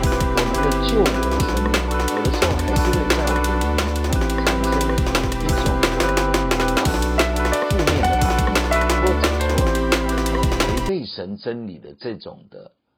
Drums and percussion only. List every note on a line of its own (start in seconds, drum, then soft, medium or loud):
0.03 kick loud
0.03 closed hi-hat medium
0.03 open hi-hat medium
0.12 snare soft
0.20 kick loud
0.20 closed hi-hat medium
0.20 ride medium
0.37 snare loud
0.37 closed hi-hat medium
0.37 ride medium
0.46 snare soft
0.54 open hi-hat medium
0.54 ride medium
0.63 cross-stick soft
0.63 closed hi-hat soft
0.72 closed hi-hat medium
0.72 ride medium
0.89 closed hi-hat medium
0.89 ride medium
1.06 snare loud
1.06 closed hi-hat medium
1.06 ride medium
1.14 cross-stick soft
1.14 snare soft
1.14 closed hi-hat soft
1.23 closed hi-hat medium
1.23 ride medium
1.31 snare soft
1.31 closed hi-hat soft
1.40 kick loud
1.40 closed hi-hat medium
1.40 ride medium
1.49 snare soft
1.57 closed hi-hat medium
1.57 ride medium
1.66 cross-stick medium
1.74 snare loud
1.74 closed hi-hat medium
1.74 ride medium
1.91 closed hi-hat medium
1.91 ride medium
2.00 cross-stick soft
2.00 snare soft
2.00 closed hi-hat soft
2.08 closed hi-hat medium
2.08 ride medium
2.17 cross-stick soft
2.25 kick loud
2.25 closed hi-hat medium
2.25 ride medium
2.34 snare medium
2.42 snare loud
2.42 closed hi-hat medium
2.42 ride medium
2.51 kick medium
2.51 snare soft
2.59 cross-stick soft
2.59 closed hi-hat medium
2.59 ride medium
2.68 closed hi-hat soft
2.76 kick loud
2.76 closed hi-hat medium
2.76 open hi-hat medium
2.85 snare medium
2.93 kick loud
2.93 closed hi-hat medium
2.93 ride medium
3.10 snare loud
3.10 closed hi-hat medium
3.10 ride medium
3.19 snare soft
3.27 open hi-hat medium
3.27 ride medium
3.36 cross-stick soft
3.36 closed hi-hat soft
3.44 closed hi-hat medium
3.44 ride medium
3.61 closed hi-hat medium
3.61 ride medium
3.78 snare loud
3.78 closed hi-hat loud
3.78 ride medium
3.87 cross-stick soft
3.87 snare soft
3.96 closed hi-hat medium
3.96 ride medium
4.04 snare soft
4.04 closed hi-hat soft
4.13 kick loud
4.13 closed hi-hat loud
4.13 ride medium
4.21 snare soft
4.30 closed hi-hat medium
4.30 ride medium
4.38 cross-stick medium
4.47 snare loud
4.47 closed hi-hat loud
4.47 ride medium
4.64 closed hi-hat medium
4.64 ride medium
4.72 cross-stick soft
4.72 snare soft
4.72 closed hi-hat soft
4.81 closed hi-hat loud
4.81 ride medium
4.89 cross-stick soft
4.98 kick loud
4.98 closed hi-hat medium
4.98 ride medium
5.07 snare medium
5.15 snare loud
5.15 closed hi-hat loud
5.15 ride medium
5.23 kick medium
5.23 snare soft
5.32 cross-stick soft
5.32 closed hi-hat medium
5.32 ride medium
5.40 closed hi-hat soft
5.49 kick loud
5.49 closed hi-hat loud
5.49 open hi-hat medium
5.58 snare medium
5.66 kick loud
5.66 closed hi-hat medium
5.66 ride medium
5.83 snare loud
5.83 closed hi-hat loud
5.83 ride medium
5.92 snare soft
6.00 snare loud
6.00 open hi-hat medium
6.00 ride medium
6.09 cross-stick soft
6.09 closed hi-hat soft
6.17 snare loud
6.17 closed hi-hat loud
6.17 ride medium
6.34 snare loud
6.34 closed hi-hat medium
6.34 ride medium
6.51 snare medium
6.51 snare loud
6.51 closed hi-hat loud
6.51 ride medium
6.60 snare medium
6.60 snare soft
6.60 closed hi-hat soft
6.68 closed hi-hat medium
6.68 ride medium
6.77 snare soft
6.77 snare medium
6.77 closed hi-hat soft
6.85 kick loud
6.85 closed hi-hat loud
6.85 crash loud
6.85 ride medium
6.94 snare soft
7.02 closed hi-hat medium
7.02 ride medium
7.19 snare loud
7.19 closed hi-hat loud
7.19 ride medium
7.36 closed hi-hat medium
7.36 ride medium
7.45 cross-stick soft
7.45 snare soft
7.45 closed hi-hat soft
7.53 closed hi-hat loud
7.53 ride medium
7.62 cross-stick medium
7.70 kick loud
7.70 closed hi-hat medium
7.70 ride medium
7.79 snare medium
7.87 snare loud
7.87 closed hi-hat loud
7.87 ride medium
7.96 kick medium
7.96 snare soft
8.04 cross-stick soft
8.04 closed hi-hat medium
8.04 ride medium
8.13 closed hi-hat soft
8.21 kick loud
8.21 closed hi-hat loud
8.21 open hi-hat medium
8.30 snare medium
8.39 kick loud
8.39 closed hi-hat medium
8.39 ride medium
8.47 cross-stick medium
8.55 snare loud
8.55 closed hi-hat medium
8.55 ride medium
8.64 snare soft
8.72 open hi-hat medium
8.72 ride medium
8.81 cross-stick soft
8.81 closed hi-hat soft
8.90 snare loud
8.90 closed hi-hat loud
8.90 ride medium
9.07 closed hi-hat medium
9.07 ride medium
9.24 snare loud
9.24 closed hi-hat medium
9.24 ride medium
9.32 snare soft
9.41 closed hi-hat medium
9.41 ride medium
9.49 snare soft
9.49 closed hi-hat soft
9.58 kick loud
9.58 closed hi-hat medium
9.58 ride medium
9.67 snare soft
9.75 closed hi-hat medium
9.75 ride medium
9.92 snare loud
9.92 closed hi-hat medium
9.92 ride medium
10.09 closed hi-hat medium
10.09 ride medium
10.18 cross-stick soft
10.18 snare soft
10.18 closed hi-hat soft
10.26 closed hi-hat medium
10.26 ride medium
10.35 cross-stick medium
10.43 kick loud
10.43 closed hi-hat medium
10.43 ride medium
10.52 snare medium
10.60 snare loud
10.60 closed hi-hat medium
10.60 ride medium
10.69 kick medium
10.69 snare soft
10.77 cross-stick soft
10.77 closed hi-hat medium
10.77 ride medium
10.86 closed hi-hat soft